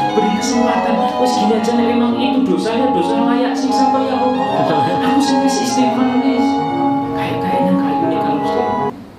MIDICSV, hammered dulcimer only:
0, 0, Header, 1, 2, 480
1, 0, Start_track
1, 0, Tempo, 448430
1, 1510, Time_signature, 5, 2, 24, 8
1, 6323, Tempo, 442152
1, 9570, End_track
2, 0, Start_track
2, 0, Title_t, "Hammered dulcimer"
2, 0, Program_c, 0, 15
2, 0, Note_on_c, 0, 56, 80
2, 0, Note_on_c, 0, 61, 61
2, 0, Note_on_c, 0, 68, 65
2, 83, Note_on_c, 0, 59, 62
2, 310, Note_off_c, 0, 68, 0
2, 315, Note_on_c, 0, 68, 67
2, 552, Note_off_c, 0, 59, 0
2, 556, Note_on_c, 0, 59, 75
2, 795, Note_off_c, 0, 68, 0
2, 799, Note_on_c, 0, 68, 63
2, 1030, Note_off_c, 0, 59, 0
2, 1035, Note_on_c, 0, 59, 64
2, 1270, Note_off_c, 0, 68, 0
2, 1274, Note_on_c, 0, 68, 60
2, 1509, Note_on_c, 0, 58, 81
2, 1564, Note_off_c, 0, 56, 0
2, 1573, Note_off_c, 0, 59, 0
2, 1749, Note_on_c, 0, 70, 60
2, 1983, Note_off_c, 0, 61, 0
2, 1988, Note_on_c, 0, 61, 65
2, 2224, Note_off_c, 0, 70, 0
2, 2228, Note_on_c, 0, 70, 58
2, 2465, Note_off_c, 0, 61, 0
2, 2470, Note_on_c, 0, 61, 58
2, 2707, Note_off_c, 0, 70, 0
2, 2712, Note_on_c, 0, 70, 63
2, 2954, Note_off_c, 0, 61, 0
2, 2959, Note_on_c, 0, 61, 66
2, 3199, Note_off_c, 0, 70, 0
2, 3203, Note_on_c, 0, 70, 55
2, 3441, Note_off_c, 0, 61, 0
2, 3446, Note_on_c, 0, 61, 54
2, 3684, Note_off_c, 0, 70, 0
2, 3689, Note_on_c, 0, 70, 58
2, 3928, Note_on_c, 0, 56, 74
2, 4168, Note_off_c, 0, 68, 0
2, 4173, Note_on_c, 0, 68, 58
2, 4405, Note_on_c, 0, 60, 56
2, 4469, Note_off_c, 0, 61, 0
2, 4646, Note_off_c, 0, 68, 0
2, 4650, Note_on_c, 0, 68, 55
2, 4887, Note_off_c, 0, 60, 0
2, 4891, Note_on_c, 0, 60, 61
2, 5127, Note_off_c, 0, 68, 0
2, 5131, Note_on_c, 0, 68, 61
2, 5374, Note_off_c, 0, 60, 0
2, 5378, Note_on_c, 0, 60, 67
2, 5611, Note_off_c, 0, 68, 0
2, 5615, Note_on_c, 0, 68, 60
2, 5853, Note_off_c, 0, 60, 0
2, 5857, Note_on_c, 0, 60, 57
2, 6093, Note_off_c, 0, 68, 0
2, 6097, Note_on_c, 0, 68, 61
2, 6098, Note_off_c, 0, 58, 0
2, 6333, Note_on_c, 0, 58, 79
2, 6377, Note_off_c, 0, 56, 0
2, 6566, Note_off_c, 0, 70, 0
2, 6571, Note_on_c, 0, 70, 59
2, 6814, Note_on_c, 0, 61, 65
2, 6879, Note_off_c, 0, 60, 0
2, 7052, Note_off_c, 0, 70, 0
2, 7056, Note_on_c, 0, 70, 57
2, 7287, Note_off_c, 0, 61, 0
2, 7292, Note_on_c, 0, 61, 66
2, 7522, Note_off_c, 0, 70, 0
2, 7527, Note_on_c, 0, 70, 64
2, 7768, Note_off_c, 0, 61, 0
2, 7773, Note_on_c, 0, 61, 68
2, 8006, Note_off_c, 0, 70, 0
2, 8010, Note_on_c, 0, 70, 59
2, 8250, Note_off_c, 0, 61, 0
2, 8254, Note_on_c, 0, 61, 64
2, 8487, Note_off_c, 0, 68, 0
2, 8491, Note_on_c, 0, 68, 66
2, 8728, Note_on_c, 0, 56, 78
2, 8959, Note_off_c, 0, 68, 0
2, 8963, Note_on_c, 0, 68, 61
2, 9209, Note_on_c, 0, 59, 67
2, 9274, Note_off_c, 0, 58, 0
2, 9274, Note_off_c, 0, 70, 0
2, 9440, Note_off_c, 0, 68, 0
2, 9444, Note_on_c, 0, 68, 65
2, 9570, Note_off_c, 0, 56, 0
2, 9570, Note_off_c, 0, 59, 0
2, 9570, Note_off_c, 0, 61, 0
2, 9570, Note_off_c, 0, 68, 0
2, 9570, End_track
0, 0, End_of_file